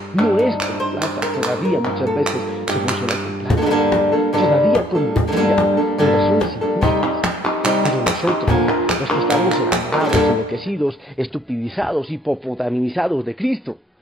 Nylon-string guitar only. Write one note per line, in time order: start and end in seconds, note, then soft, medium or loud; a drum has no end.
0.00 0.17 G2 medium
0.00 0.16 G4 soft
0.00 0.17 A#4 soft
0.18 1.83 G2 medium
0.18 0.59 C4 soft
0.18 0.81 D4 loud
0.39 1.22 D#4 medium
0.61 1.83 C4 medium
0.80 1.63 C5 loud
1.23 1.33 A#4 loud
1.33 1.64 A4 loud
1.65 2.06 A#4 medium
1.84 2.66 G2 medium
1.84 2.68 F3 medium
1.84 2.46 A#3 soft
2.07 2.68 A4 medium
2.47 3.56 A#3 soft
2.67 3.49 G2 medium
2.67 3.51 G4 medium
3.50 muted nylon-string guitar stroke medium
3.57 3.60 D3 medium
3.57 3.61 G3 medium
3.57 3.61 A#3 medium
3.57 3.61 D4 medium
3.57 3.62 A4 medium
3.61 3.64 D3 medium
3.61 3.65 G3 medium
3.61 3.65 A#3 medium
3.61 3.65 D4 medium
3.61 3.66 A4 medium
3.66 3.70 D3 medium
3.66 3.70 G3 medium
3.66 3.70 A#3 medium
3.66 3.70 D4 medium
3.66 3.70 A4 medium
3.70 4.12 G2 medium
3.70 4.12 D3 medium
3.70 4.12 G3 loud
3.70 4.12 A#3 medium
3.70 4.11 D4 loud
3.70 4.11 A4 medium
4.12 4.32 G3 medium
4.12 4.33 A#3 medium
4.12 4.33 D4 medium
4.12 4.32 A4 medium
4.33 4.73 G2 loud
4.33 4.74 D3 loud
4.33 4.74 G3 loud
4.33 4.74 A#3 loud
4.33 4.74 D4 loud
4.33 4.74 A4 loud
4.74 muted nylon-string guitar stroke medium
4.95 5.16 G3 medium
4.95 5.16 A#3 soft
4.95 5.16 D4 medium
4.95 5.15 A4 medium
5.16 muted nylon-string guitar stroke medium
5.27 5.31 D3 medium
5.27 5.31 G3 medium
5.27 5.31 A#3 medium
5.27 5.31 D4 medium
5.27 5.32 A4 medium
5.32 5.35 D3 medium
5.32 5.36 G3 medium
5.32 5.36 A#3 medium
5.32 5.36 D4 medium
5.32 5.36 A4 medium
5.36 5.77 G2 medium
5.36 5.77 D3 medium
5.36 5.78 G3 medium
5.36 5.77 A#3 loud
5.36 5.77 D4 loud
5.36 5.76 A4 loud
5.77 5.98 G3 medium
5.77 5.98 A#3 medium
5.77 5.98 D4 medium
5.77 5.98 A4 medium
5.98 6.39 G2 loud
5.98 6.40 D3 medium
5.98 6.39 G3 loud
5.98 6.40 A#3 loud
5.98 6.40 D4 loud
5.98 6.40 A4 loud
6.40 muted nylon-string guitar stroke medium
6.61 6.81 G3 soft
6.61 6.82 A#3 soft
6.61 6.82 D4 medium
6.61 6.81 A4 medium
6.81 7.02 C3 loud
6.81 7.02 G3 loud
6.81 7.02 C4 medium
6.81 7.02 D#4 medium
6.81 7.01 G4 loud
7.03 7.22 C4 soft
7.03 7.23 D#4 medium
7.03 7.23 G4 medium
7.23 muted nylon-string guitar stroke medium
7.44 7.64 C4 medium
7.44 7.65 D#4 medium
7.44 7.64 G4 medium
7.64 7.84 C3 medium
7.64 7.85 G3 loud
7.64 7.85 C4 loud
7.64 7.85 D#4 loud
7.64 7.84 G4 loud
7.86 8.05 C4 soft
7.86 8.06 D#4 medium
7.86 8.06 G4 medium
8.06 muted nylon-string guitar stroke medium
8.27 8.48 C4 medium
8.27 8.47 D#4 medium
8.27 8.47 G4 medium
8.48 8.68 A#2 medium
8.48 8.68 D3 medium
8.48 8.68 F3 loud
8.48 8.68 A#3 loud
8.48 8.68 D4 medium
8.48 8.67 A#4 loud
8.69 8.88 F3 medium
8.69 8.89 A#3 medium
8.69 8.89 D4 medium
8.69 8.88 A#4 medium
8.89 muted nylon-string guitar stroke medium
9.10 9.30 F3 medium
9.10 9.30 A#3 medium
9.10 9.30 D4 medium
9.10 9.30 A#4 medium
9.30 9.50 A#2 loud
9.30 9.51 D3 medium
9.30 9.51 F3 medium
9.30 9.51 A#3 loud
9.30 9.51 D4 loud
9.30 9.49 A#4 loud
9.51 9.71 F3 medium
9.51 9.71 A#3 soft
9.51 9.71 D4 medium
9.51 9.71 A#4 medium
9.72 muted nylon-string guitar stroke medium
9.92 10.00 F3 medium
9.92 9.99 A#3 medium
9.92 9.99 D4 soft
9.92 10.01 A#4 medium
10.00 10.03 D3 medium
10.00 10.03 G3 medium
10.00 10.04 A#3 medium
10.00 10.04 D4 medium
10.00 10.04 A4 medium
10.04 10.08 D3 medium
10.04 10.08 G3 medium
10.04 10.08 A#3 medium
10.04 10.09 D4 medium
10.04 10.09 A4 medium
10.09 10.12 D3 medium
10.09 10.13 G3 medium
10.09 10.13 A#3 medium
10.09 10.13 D4 medium
10.09 10.13 A4 medium
10.13 10.30 G2 medium
10.13 10.30 D3 loud
10.13 10.30 G3 loud
10.13 10.30 A#3 loud
10.13 10.30 D4 loud
10.13 10.31 A4 loud